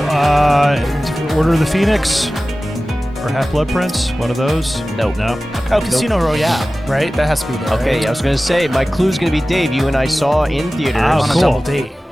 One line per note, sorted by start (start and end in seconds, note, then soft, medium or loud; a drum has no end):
0.00 2.85 D#3 medium
0.00 0.11 A#3 medium
0.00 0.75 A#3 medium
0.00 0.12 D#4 medium
0.00 0.12 F#4 medium
0.00 2.85 F#4 medium
0.00 0.12 A#4 medium
0.00 downlifter medium
0.10 0.22 A#3 medium
0.10 0.22 D#4 medium
0.10 0.23 F#4 medium
0.10 0.23 A#4 medium
0.10 closed hi-hat medium
0.10 shaker medium
0.23 0.44 A#3 medium
0.23 0.36 D#4 medium
0.23 0.36 F#4 medium
0.23 0.35 A#4 loud
0.23 0.61 D#5 medium
0.23 kick loud
0.23 clap loud
0.23 tambourine medium
0.23 shaker medium
0.37 0.46 F#2 medium
0.37 muted clean electric guitar stroke soft
0.37 closed hi-hat medium
0.37 shaker medium
0.50 0.59 D#2 loud
0.50 muted clean electric guitar stroke soft
0.50 open hi-hat medium
0.50 shaker medium
0.63 0.72 C#2 loud
0.63 0.75 A#3 medium
0.63 0.75 D#4 medium
0.63 0.76 F#4 medium
0.63 0.76 A#4 medium
0.63 closed hi-hat medium
0.63 shaker medium
0.76 0.95 D#2 loud
0.76 2.87 G#3 medium
0.76 0.97 A#3 loud
0.76 0.93 A#3 loud
0.76 0.89 D#4 loud
0.76 0.94 D#4 medium
0.76 0.89 F#4 loud
0.76 0.94 F#4 medium
0.76 0.94 A#4 loud
0.76 0.88 A#4 loud
0.76 kick loud
0.76 shaker medium
0.89 muted clean electric guitar stroke medium
0.89 closed hi-hat soft
0.89 shaker medium
1.03 1.21 D#2 medium
1.03 1.12 A#3 medium
1.03 1.12 D#4 medium
1.03 1.12 F#4 medium
1.03 1.12 A#4 medium
1.03 1.12 D#5 medium
1.03 muted clean electric guitar stroke soft
1.03 open hi-hat medium
1.03 shaker medium
1.16 1.84 A#3 medium
1.16 1.28 A#3 medium
1.16 1.84 D#4 medium
1.16 1.28 D#4 medium
1.16 1.29 F#4 medium
1.16 1.84 F#4 medium
1.16 1.29 A#4 medium
1.16 1.84 A#4 medium
1.16 closed hi-hat medium
1.16 shaker medium
1.29 1.39 C#5 medium
1.29 kick loud
1.29 clap loud
1.29 tambourine loud
1.29 shaker medium
1.43 1.52 D#2 loud
1.43 muted clean electric guitar stroke soft
1.43 closed hi-hat soft
1.43 shaker medium
1.56 1.74 D#3 loud
1.56 1.77 A#3 medium
1.56 1.69 D#4 medium
1.56 1.68 F#4 medium
1.56 1.68 A#4 medium
1.56 open hi-hat medium
1.56 shaker medium
1.69 1.88 D#5 medium
1.69 muted clean electric guitar stroke soft
1.69 closed hi-hat medium
1.69 shaker medium
1.82 1.92 D#3 soft
1.82 muted clean electric guitar stroke soft
1.82 kick loud
1.82 shaker medium
1.96 2.05 D#3 loud
1.96 muted clean electric guitar stroke soft
1.96 closed hi-hat medium
1.96 shaker medium
2.09 2.22 A#3 loud
2.09 2.22 D#4 loud
2.09 2.21 F#4 loud
2.09 2.21 A#4 loud
2.09 2.19 C#5 medium
2.09 open hi-hat medium
2.09 shaker medium
2.22 2.31 D#2 medium
2.22 2.34 A#3 medium
2.22 2.35 D#4 medium
2.22 2.35 F#4 medium
2.22 2.35 A#4 medium
2.22 closed hi-hat medium
2.22 shaker medium
2.35 2.73 D#5 medium
2.35 muted clean electric guitar stroke medium
2.35 kick loud
2.35 clap loud
2.35 tambourine loud
2.35 shaker medium
2.49 2.58 D#2 medium
2.49 2.60 A#3 medium
2.49 2.61 D#4 medium
2.49 2.61 F#4 medium
2.49 2.62 A#4 medium
2.49 closed hi-hat medium
2.49 shaker medium
2.62 2.71 G#2 loud
2.62 2.79 A#3 medium
2.62 2.75 D#4 medium
2.62 2.74 F#4 medium
2.62 2.74 A#4 medium
2.62 open hi-hat medium
2.62 shaker medium
2.75 2.85 A#2 medium
2.75 muted clean electric guitar stroke soft
2.75 closed hi-hat medium
2.75 shaker medium
2.88 3.16 B2 loud
2.88 4.73 F#3 medium
2.88 3.10 B3 medium
2.88 3.06 B3 medium
2.88 4.73 B3 medium
2.88 3.01 D#4 medium
2.88 3.06 D#4 medium
2.88 4.73 D#4 medium
2.88 3.06 F#4 medium
2.88 3.01 F#4 medium
2.88 3.06 B4 loud
2.88 3.01 B4 loud
2.88 kick loud
2.88 shaker medium
3.02 muted clean electric guitar stroke medium
3.02 closed hi-hat soft
3.02 shaker soft
3.15 3.49 B3 medium
3.15 3.49 D#4 medium
3.15 3.49 F#4 medium
3.15 3.50 C#5 medium
3.15 3.25 D#5 medium
3.15 muted clean electric guitar stroke soft
3.15 open hi-hat medium
3.15 shaker medium
3.28 3.38 C#3 medium
3.28 3.41 B3 medium
3.28 3.41 D#4 medium
3.28 3.41 F#4 medium
3.28 3.42 B4 medium
3.28 closed hi-hat medium
3.28 shaker medium
3.42 3.51 C#5 medium
3.42 kick loud
3.42 clap loud
3.42 tambourine medium
3.42 shaker medium
3.55 3.64 B2 loud
3.55 muted clean electric guitar stroke medium
3.55 closed hi-hat soft
3.55 shaker medium
3.68 4.36 B3 medium
3.68 3.86 B3 loud
3.68 3.90 B3 medium
3.68 4.36 D#4 medium
3.68 3.81 D#4 medium
3.68 4.36 F#4 medium
3.68 3.81 F#4 medium
3.68 4.36 G#4 medium
3.68 3.81 B4 medium
3.68 open hi-hat medium
3.68 shaker medium
3.82 4.00 D#5 medium
3.82 muted clean electric guitar stroke soft
3.82 closed hi-hat medium
3.82 shaker medium
3.95 4.13 B2 loud
3.95 muted clean electric guitar stroke soft
3.95 kick loud
3.95 shaker medium
4.08 4.20 B3 medium
4.08 4.20 D#4 medium
4.08 4.21 F#4 medium
4.08 4.21 B4 medium
4.08 closed hi-hat medium
4.08 shaker medium
4.21 4.38 B3 medium
4.21 4.34 D#4 medium
4.21 4.34 F#4 medium
4.21 4.33 B4 medium
4.21 4.31 C#5 medium
4.21 open hi-hat medium
4.21 shaker medium
4.35 muted clean electric guitar stroke soft
4.35 closed hi-hat medium
4.35 shaker medium
4.48 4.69 B3 medium
4.48 4.61 D#4 medium
4.48 4.61 F#4 medium
4.48 4.60 B4 medium
4.48 4.86 D#5 medium
4.48 kick loud
4.48 clap loud
4.48 tambourine medium
4.48 shaker medium
4.61 4.70 C#3 medium
4.61 muted clean electric guitar stroke soft
4.61 closed hi-hat medium
4.61 shaker medium
4.74 4.84 A#2 loud
4.74 7.11 F3 medium
4.74 5.17 A#3 medium
4.74 9.22 A#3 medium
4.74 7.11 C#4 medium
4.74 5.17 C#4 medium
4.74 5.17 F4 medium
4.74 5.17 A#4 medium
4.74 muted clean electric guitar stroke soft
4.74 open hi-hat medium
4.74 shaker medium
4.88 4.97 G#2 medium
4.88 5.00 A#3 medium
4.88 5.00 C#4 medium
4.88 5.01 F4 medium
4.88 5.01 A#4 medium
4.88 closed hi-hat medium
4.88 shaker medium
5.01 5.19 A#2 loud
5.01 5.22 A#3 medium
5.01 5.14 C#4 medium
5.01 5.14 F4 loud
5.01 5.13 A#4 loud
5.01 kick loud
5.01 shaker medium
5.14 muted clean electric guitar stroke medium
5.14 closed hi-hat soft
5.14 shaker soft
5.27 5.46 A#2 loud
5.27 5.36 A#3 medium
5.27 5.36 C#4 medium
5.27 5.36 F4 medium
5.27 5.36 A#4 medium
5.27 5.37 D#5 medium
5.27 muted clean electric guitar stroke soft
5.27 open hi-hat medium
5.27 shaker medium
5.41 6.09 A#3 medium
5.41 5.53 A#3 medium
5.41 6.09 C#4 medium
5.41 5.53 C#4 medium
5.41 6.09 F4 medium
5.41 5.54 F4 medium
5.41 5.54 A#4 medium
5.41 6.09 A#4 medium
5.41 closed hi-hat medium
5.41 shaker medium
5.54 5.63 C#5 medium
5.54 kick loud
5.54 clap loud
5.54 tambourine medium
5.54 shaker medium
5.67 5.77 A#2 medium
5.67 muted clean electric guitar stroke soft
5.67 closed hi-hat soft
5.67 shaker medium
5.80 6.02 A#3 medium
5.80 5.99 A#3 loud
5.80 5.93 C#4 loud
5.80 5.93 F4 medium
5.80 5.93 A#4 loud
5.80 open hi-hat medium
5.80 shaker medium
5.94 6.12 D#5 medium
5.94 muted clean electric guitar stroke soft
5.94 closed hi-hat medium
5.94 shaker medium
6.07 muted clean electric guitar stroke soft
6.07 kick loud
6.07 shaker medium
6.20 6.30 A#3 medium
6.20 muted clean electric guitar stroke medium
6.20 closed hi-hat medium
6.20 shaker medium
6.33 6.43 A#2 loud
6.33 6.47 A#3 loud
6.33 6.46 C#4 loud
6.33 6.46 F4 loud
6.33 6.46 A#4 loud
6.33 6.43 C#5 medium
6.33 open hi-hat medium
6.33 shaker medium
6.47 6.56 A#2 loud
6.47 6.59 A#3 medium
6.47 6.60 F4 medium
6.47 6.60 A#4 medium
6.47 closed hi-hat medium
6.47 shaker medium
6.60 6.70 G#2 loud
6.60 6.81 A#3 medium
6.60 6.73 C#4 medium
6.60 6.73 F4 loud
6.60 6.72 A#4 medium
6.60 6.98 D#5 medium
6.60 kick loud
6.60 clap loud
6.60 tambourine medium
6.60 shaker medium
6.73 muted clean electric guitar stroke soft
6.73 closed hi-hat medium
6.73 shaker medium
6.87 7.05 C#2 loud
6.87 muted clean electric guitar stroke soft
6.87 open hi-hat medium
6.87 shaker medium
7.00 7.12 A#3 soft
7.00 7.13 C#4 medium
7.00 7.14 F4 medium
7.00 7.13 A#4 medium
7.00 closed hi-hat medium
7.00 shaker medium
7.13 7.41 D#2 loud
7.13 11.35 D#3 medium
7.13 7.35 A#3 medium
7.13 7.30 A#3 loud
7.13 7.31 D#4 medium
7.13 7.26 D#4 medium
7.13 7.31 F#4 medium
7.13 7.26 F#4 medium
7.13 11.35 F#4 medium
7.13 7.31 A#4 loud
7.13 7.25 A#4 medium
7.13 kick loud
7.13 shaker medium
7.27 muted clean electric guitar stroke soft
7.27 closed hi-hat soft
7.27 shaker medium
7.40 7.74 A#3 medium
7.40 7.74 D#4 medium
7.40 7.74 F#4 medium
7.40 7.74 A#4 medium
7.40 7.49 D#5 medium
7.40 muted clean electric guitar stroke soft
7.40 open hi-hat medium
7.40 shaker medium
7.53 7.63 F#2 medium
7.53 7.65 A#3 medium
7.53 7.66 D#4 medium
7.53 7.66 F#4 medium
7.53 7.66 A#4 medium
7.53 closed hi-hat medium
7.53 shaker medium
7.67 7.76 C#5 medium
7.67 kick loud
7.67 clap loud
7.67 tambourine medium
7.67 shaker medium
7.80 7.89 D#2 loud
7.80 muted clean electric guitar stroke soft
7.80 closed hi-hat soft
7.80 shaker medium
7.93 8.11 D#3 loud
7.93 8.14 A#3 medium
7.93 8.61 A#3 medium
7.93 8.61 D#4 medium
7.93 8.06 D#4 medium
7.93 8.61 F#4 medium
7.93 8.06 F#4 medium
7.93 8.61 A#4 medium
7.93 8.05 A#4 loud
7.93 open hi-hat medium
7.93 shaker medium
8.07 8.25 D#5 medium
8.07 closed hi-hat medium
8.07 shaker medium
8.20 8.38 D#2 loud
8.20 muted clean electric guitar stroke soft
8.20 kick loud
8.20 shaker medium
8.33 muted clean electric guitar stroke soft
8.33 closed hi-hat medium
8.33 shaker medium
8.46 8.59 A#3 medium
8.46 8.59 D#4 medium
8.46 8.58 F#4 loud
8.46 8.58 A#4 medium
8.46 8.56 C#5 medium
8.46 open hi-hat medium
8.46 shaker medium
8.59 8.71 A#3 medium
8.59 8.72 D#4 medium
8.59 8.72 F#4 medium
8.59 8.73 A#4 medium
8.59 closed hi-hat medium
8.59 shaker medium
8.73 8.94 A#3 medium
8.73 8.86 D#4 medium
8.73 8.85 F#4 medium
8.73 8.85 A#4 medium
8.73 9.11 D#5 medium
8.73 kick loud
8.73 clap loud
8.73 tambourine medium
8.73 shaker medium
8.86 8.95 F#2 loud
8.86 muted clean electric guitar stroke soft
8.86 closed hi-hat medium
8.86 shaker medium
8.99 9.09 D#2 loud
8.99 muted clean electric guitar stroke soft
8.99 open hi-hat medium
8.99 shaker medium
9.12 9.22 C#2 medium
9.12 9.24 A#3 soft
9.12 9.25 D#4 medium
9.12 9.25 F#4 medium
9.12 9.26 A#4 medium
9.12 closed hi-hat medium
9.12 shaker medium
9.26 9.44 D#2 loud
9.26 11.37 G#3 medium
9.26 9.47 A#3 medium
9.26 9.43 A#3 loud
9.26 9.43 D#4 medium
9.26 9.39 D#4 loud
9.26 9.43 F#4 medium
9.26 9.38 F#4 loud
9.26 9.43 A#4 loud
9.26 9.38 A#4 loud
9.26 kick loud
9.26 shaker medium
9.39 muted clean electric guitar stroke medium
9.39 closed hi-hat soft
9.39 shaker soft
9.52 9.71 D#2 loud
9.52 9.61 A#3 medium
9.52 9.61 D#4 medium
9.52 9.61 F#4 medium
9.52 9.61 A#4 medium
9.52 9.62 D#5 medium
9.52 muted clean electric guitar stroke medium
9.52 open hi-hat medium
9.52 shaker medium
9.65 10.33 A#3 medium
9.65 9.78 A#3 medium
9.65 10.34 D#4 medium
9.65 9.78 D#4 medium
9.65 9.78 F#4 medium
9.65 10.34 F#4 medium
9.65 9.79 A#4 medium
9.65 10.34 C#5 medium
9.65 closed hi-hat medium
9.65 shaker medium
9.79 9.88 C#5 medium
9.79 kick loud
9.79 clap loud
9.79 tambourine medium
9.79 shaker medium
9.92 10.01 D#2 medium
9.92 muted clean electric guitar stroke medium
9.92 closed hi-hat medium
9.92 shaker medium
10.06 10.24 D#3 loud
10.06 10.27 A#3 medium
10.06 10.19 D#4 loud
10.06 10.18 F#4 loud
10.06 10.18 A#4 loud
10.06 open hi-hat medium
10.06 shaker medium
10.19 10.37 D#5 medium
10.19 muted clean electric guitar stroke soft
10.19 closed hi-hat medium
10.19 shaker medium
10.32 10.42 D#3 medium
10.32 muted clean electric guitar stroke soft
10.32 kick loud
10.32 shaker medium
10.45 10.55 D#3 loud
10.45 muted clean electric guitar stroke medium
10.45 closed hi-hat medium
10.45 shaker medium
10.58 10.72 A#3 medium
10.58 10.71 D#4 medium
10.58 10.71 F#4 medium
10.58 10.70 A#4 loud
10.58 10.68 C#5 medium
10.58 open hi-hat medium
10.58 shaker medium
10.72 10.81 D#2 medium
10.72 10.84 A#3 medium
10.72 10.84 D#4 medium
10.72 10.85 F#4 medium
10.72 10.85 A#4 medium
10.72 closed hi-hat medium
10.72 shaker medium
10.85 11.06 A#3 medium
10.85 10.98 D#4 medium
10.85 10.98 F#4 medium
10.85 10.97 A#4 loud
10.85 11.23 D#5 medium
10.85 kick loud
10.85 clap loud
10.85 tambourine medium
10.85 shaker medium
10.98 11.08 D#2 medium
10.98 muted clean electric guitar stroke soft
10.98 closed hi-hat medium
10.98 shaker medium
11.12 11.21 G#2 loud
11.12 muted clean electric guitar stroke medium
11.12 open hi-hat medium
11.12 shaker medium
11.25 11.34 A#2 medium
11.25 11.38 A#3 medium
11.25 11.37 D#4 medium
11.25 11.38 F#4 medium
11.25 11.39 A#4 medium
11.25 closed hi-hat medium
11.25 shaker medium
11.38 11.65 B2 loud
11.38 11.86 F#3 medium
11.38 11.59 B3 medium
11.38 11.55 B3 loud
11.38 11.86 B3 medium
11.38 11.86 D#4 medium
11.38 11.55 D#4 medium
11.38 11.51 D#4 loud
11.38 11.55 F#4 medium
11.38 11.51 F#4 loud
11.38 11.55 B4 loud
11.38 11.50 B4 loud
11.38 kick loud
11.38 shaker medium
11.51 muted clean electric guitar stroke soft
11.51 closed hi-hat soft
11.51 shaker soft
11.64 11.86 B3 medium
11.64 11.86 D#4 medium
11.64 11.86 F#4 medium
11.64 11.86 B4 medium
11.64 11.74 D#5 medium
11.64 muted clean electric guitar stroke soft
11.64 open hi-hat medium
11.64 shaker medium
11.78 11.86 C#3 medium
11.78 11.86 B3 medium
11.78 11.86 D#4 medium
11.78 11.86 F#4 medium
11.78 11.86 B4 medium
11.78 closed hi-hat medium
11.78 shaker medium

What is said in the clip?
Uh, Order of the Phoenix or Half Blood Prince? One of those? No. No. Okay. Oh, Casino Royale, right? That has to be there. Okay, right? I was going to say my clue's going to be Dave. You and I saw in theaters on a double date.